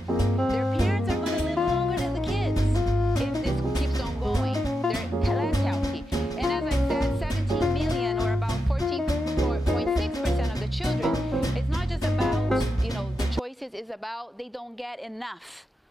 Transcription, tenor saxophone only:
0.09 0.36 A#3 medium
0.38 0.83 C4 medium
0.81 0.97 G#3 medium
0.97 1.08 A#3 medium
1.27 1.54 D#4 medium
1.57 2.00 F4 medium
1.98 2.16 C#4 medium
2.16 2.27 D#4 medium
2.46 2.77 D#4 medium
2.76 3.18 F4 medium
3.17 3.34 C#4 medium
3.35 3.41 D#4 medium
4.24 4.38 G#3 medium
4.37 4.54 C4 medium
4.55 4.67 D#4 medium
4.65 4.83 C#4 medium
4.84 4.90 F4 medium
5.26 5.46 F4 medium
5.44 5.57 D#4 medium
5.55 6.02 C#4 medium
6.43 6.59 F4 medium
6.61 6.74 D#4 medium
6.73 7.20 C#4 medium
7.62 7.78 F4 medium
7.79 7.93 D#4 medium
7.91 8.38 F4 medium
8.81 8.96 F4 medium
8.98 9.08 D#4 medium
9.10 9.53 D#4 medium
9.68 9.84 D#4 medium
9.86 9.99 F4 medium
9.98 10.17 D#4 medium
10.16 10.26 C#4 medium
10.85 11.02 D#4 medium
11.02 11.16 E4 medium
11.15 11.34 D#4 medium
11.32 11.44 C4 medium
12.04 12.20 D#4 medium
12.20 12.35 F4 medium
12.34 12.50 D#4 medium
12.51 12.57 C4 medium

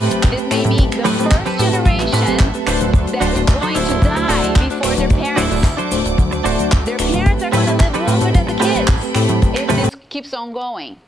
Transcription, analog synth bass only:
0.11 0.21 A1 soft
0.24 0.36 A1 loud
0.51 0.62 A2 medium
0.64 0.76 A2 medium
0.79 0.90 A1 loud
1.05 1.16 A2 loud
1.19 1.30 A2 medium
1.31 1.43 A1 medium
1.59 1.71 A2 loud
1.73 1.84 A2 medium
1.85 2.09 A1 medium
2.13 2.25 A2 medium
2.27 2.37 A1 soft
2.40 2.52 A1 loud
2.67 2.79 D1 medium
2.81 2.92 D1 medium
2.93 3.05 D2 loud
3.20 3.32 D1 loud
3.35 3.46 D1 medium
3.48 3.60 D2 medium
3.75 3.87 D1 loud
3.89 4.00 D1 medium
4.02 4.25 D2 medium
4.29 4.41 D1 medium
4.56 4.68 D2 loud
4.83 4.95 D1 medium
4.97 5.08 D1 medium
5.10 5.22 D2 loud
5.37 5.49 D1 loud
5.51 5.62 D1 medium
5.63 5.75 D2 medium
5.91 6.03 D1 loud
6.06 6.16 D1 medium
6.18 6.41 D2 medium
6.45 6.57 D1 medium
6.59 6.70 D2 soft
6.73 6.84 D2 loud
6.99 7.11 D1 loud
7.13 7.24 D1 medium
7.26 7.38 A1 loud
7.53 7.65 A2 loud
7.67 7.78 A2 medium
7.80 7.92 A1 medium
8.07 8.19 A2 loud
8.21 8.32 A2 medium
8.35 8.57 A1 medium
8.61 8.73 A2 medium
8.75 8.86 A1 soft
8.88 9.00 A1 loud
9.15 9.27 A2 loud
9.29 9.40 A2 medium
9.42 9.54 A1 loud
9.69 9.81 A2 loud
9.83 9.89 A2 medium

